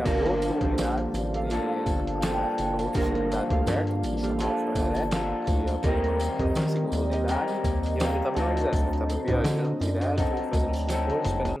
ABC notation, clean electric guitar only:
X:1
M:4/4
L:1/8
Q:"Swing 16ths" 1/4=83
K:Gm
V:1 name="Clean electric guitar"
[G,,D,F,B,D]4 [F,B,DA]2 [F,B,DA]2 | [G,,D,F,B,D]4 [F,B,DA]2 [F,B,DA]2 | [E,G,CGB]4 [G,CGB]2 [G,CGB] [D,^F,CEA]- | [D,^F,CEA]4 [F,CEA]2 [F,CEA]2 |]